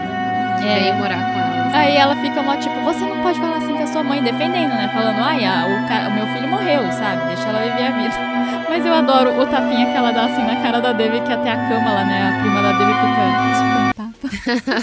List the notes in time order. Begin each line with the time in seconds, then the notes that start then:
0.01 A2 C4 F#4 F#5
2.02 B2 B3 D#4
3.00 D#5
3.74 G5
3.97 C3 E4
5.42 A5
5.90 G5
6.61 F#5
6.84 E5
7.55 F#5
7.79 B2 B3 G5
8.50 E5
8.74 D4 D5
9.46 E5
9.70 F#5
10.39 G5
11.52 A2 C4 F#4 A5
12.44 D6
12.91 C6
13.37 D6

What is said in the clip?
da mãe. Que É. É. veio morar com elas. Aí né? ela fica mó tipo, você não pode falar assim com a sua mãe, defendendo, né? Falando, ai, a- o, o meu filho morreu, sabe? Deixa ela viver a vida. Mas eu adoro o tapinha que ela dá assim na cara da Devi, que até a Câmara, né? A prima da Devi fica. Isso foi um tapa.